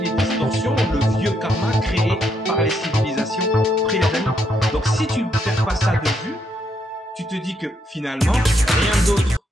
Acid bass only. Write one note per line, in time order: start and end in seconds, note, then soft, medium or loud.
0.18 0.24 G2 medium
0.29 0.36 C4 medium
0.42 0.48 C3 loud
0.53 0.60 A2 medium
0.66 0.75 A2 medium
0.77 0.84 A2 medium
0.90 0.96 A1 medium
1.01 1.12 A2 loud
1.14 1.20 A2 medium
1.25 1.32 A2 medium
1.49 1.53 A2 loud
1.62 1.71 A2 medium
1.73 1.80 A2 loud
1.86 1.92 A1 medium
1.97 2.08 A2 loud
2.10 2.14 A2 loud
2.21 2.28 A2 medium
2.58 2.67 A2 medium
2.93 3.04 A2 loud
3.17 3.21 A3 medium
3.54 3.63 A2 loud
4.02 4.08 G2 loud
4.13 4.20 C4 medium
4.26 4.32 C3 loud
4.37 4.44 A2 medium
4.50 4.59 A2 medium
4.61 4.68 A2 loud
4.74 4.80 A1 medium
4.85 4.96 A2 loud
4.98 5.04 A2 medium
5.09 5.16 A2 medium
5.33 5.37 A2 loud
5.46 5.55 A2 medium
5.57 5.64 A2 loud
5.70 5.76 A1 medium
5.81 5.92 A2 loud
5.94 5.98 A2 loud
6.05 6.12 A2 medium
8.21 8.28 A2 medium
8.34 8.43 A2 medium
8.45 8.52 A2 loud
8.58 8.64 A1 medium
8.69 8.79 A2 loud
8.82 8.88 A2 medium
8.93 9.00 A2 medium
9.17 9.21 A2 loud
9.30 9.37 A2 medium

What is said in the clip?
les distorsions, le vieux karma créé par les civilisations pré-adamiques. Donc si tu ne perds pas ça de vue, tu te dis que finalement, rien d'autre